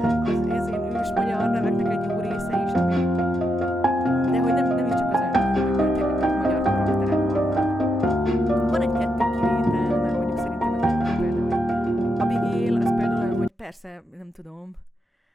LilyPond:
<<
  \new Staff \with { instrumentName = "Felt piano" } { \time 4/4 \key ees \major \tempo 4 = 90 << { r4 \tuplet 3/2 { r4 g''8 } r2 | r4 \tuplet 3/2 { r4 aes''8 } r2 | g''8 r2. r8 | r4 \tuplet 3/2 { r4 bes''8 } r2 |
g''8 r2. r8 | } \\ { \tuplet 3/2 { f''8 f'8 f''8 ees''8 f''4 f''8 f'8 f''8 ees''8 f''8 g''8 } | \tuplet 3/2 { f''8 f'8 f''8 ees''8 f''4 f''8 f'8 f''8 ees''8 f''8 aes''8 } | \tuplet 3/2 { r8 g'8 ees''8 d''8 g''8 ees''8 g''8 g'8 ees''8 d''8 g''8 ees''8 } | \tuplet 3/2 { f''8 f'8 d''8 c''8 f''4 f''8 f'8 d''8 c''8 f''8 bes''8 } |
r16 f''16 f'16 bes,16 g''16 f''16 f'16 bes,16 g''16 f''16 f'16 bes,16 g''16 f''16 f'16 bes,16 | } >> }
  \new Staff \with { instrumentName = "Felt piano" } { \clef bass \time 4/4 \key ees \major \tuplet 3/2 { ees,8 g4 r4 g8 bes,8 g4 r4 g8 } | \tuplet 3/2 { f,8 c'4 r4 c'8 c8 c'4 r4 c'8 } | \tuplet 3/2 { c,8 c'8 ees'8~ ees'8 ees'8 c'8 g,8 c'8 ees'8~ ees'8 ees'8 c'8 } | \tuplet 3/2 { d,8 bes4 r4 bes8 d,8 d4 r4 bes8 } |
\tuplet 3/2 { ees,8 g4 r4 g8 bes,8 g4 r4 g8 } | }
>>